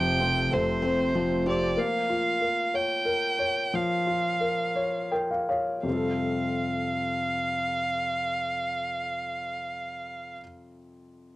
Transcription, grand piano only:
Already playing: C3 F3 C4 A4
0.20 C4
0.51 A4
0.82 C4
1.15 F3
1.47 C4
1.77 A#3
2.10 F4
2.41 A#4
2.74 C#5
3.05 A#4
3.39 C#5
3.74 F3
4.07 F4
4.41 A#4
4.76 C#5
5.12 A#4 G5
5.31 F5
5.49 C#5 F5
5.83 F2 C3
5.87 G3 C4 F4
5.93 A4

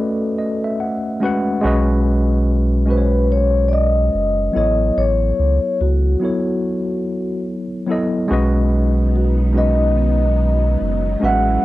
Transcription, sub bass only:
1.64 B1
4.14 F#1
4.56 A1
4.97 A1
5.39 C#2
5.81 C#2
8.31 B1
10.81 F#1
11.23 A1

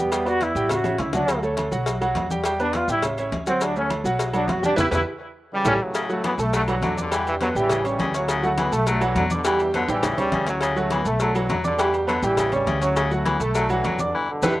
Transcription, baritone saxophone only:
5.95 C#3
6.24 E3
6.53 F#3
6.83 F#3
7.12 E3
7.42 D3
7.71 C#3
8.00 C#3
8.30 C#3
8.58 E3
8.87 F#3
9.17 F#3
9.46 E3
9.75 D3
10.03 C#3
10.33 C#3
10.62 C#3
10.91 E3
11.21 F#3
11.49 F#3
11.79 E3
12.08 D3
12.38 C#3
12.67 C#3
12.96 C#3
13.25 E3
13.55 F#3
13.85 F#3
14.15 E3
14.44 D3

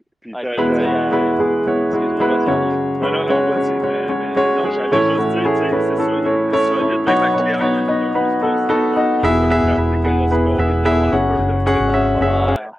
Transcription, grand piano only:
0.57 E2 B2 G#3 B3 E4 B4
0.85 G#3 B3 E4 F#4
1.11 G#3 B3 E4 B4
1.39 G#3 B3 E4 G#4
1.66 G#3 B3 E4 C#5
1.93 G#3 B3 E4 F#4
2.20 G#3 B3 E4 B4
2.47 F#2 C#3 G#3 C#4 F#4 C#5
3.02 G#3 C#4 F#4 B4
3.29 G#3 C#4 F#4 C#5
3.56 G#3 C#4 F#4 C#5
3.82 G#3 C#4 F#4 C#5
4.09 G#3 C#4 F#4 C#5
4.36 G#3 C#4 F#4 C#5
4.64 G#3 C#4 F#4 G#4
4.92 A2 E3 A3 C#4 E4 C#5
5.17 A3 C#4 E4 F#4
5.45 A3 C#4 E4 G#4
5.71 A3 C#4 E4 B4
5.98 A3 C#4 E4 A4
6.25 A3 C#4 E4 C#5
6.52 A3 C#4 E4 C#5
6.80 A3 C#4 E4 C#5
7.07 B2 F#3 B3 D#4 F#4 C#5
7.33 B3 D#4 F#4 C#5
7.60 B3 D#4 F#4 C#5
7.88 B3 D#4 F#4 D#5
8.15 B3 D#4 F#4 B4
8.41 B3 D#4 F#4 A4
8.69 B3 D#4 F#4 A4
8.96 B3 D#4 F#4 D#5
9.23 B2 B3 E4 G#4 E5
9.50 B3 E4 G#4 E5
9.77 B3 E4 G#4 E5
10.04 B3 E4 G#4 F#5
10.31 B3 E4 G#4 B4
10.58 B3 E4 G#4 E5
10.85 B3 E4 G#4 E5
11.12 C#3 C#4 F#4 G#4 F#5
11.66 C#4 F#4 G#4 F#5
11.93 C#4 F#4 G#4 E5
12.21 C#4 F#4 G#4 E5
12.48 C#4 F#4 G#4 F#5

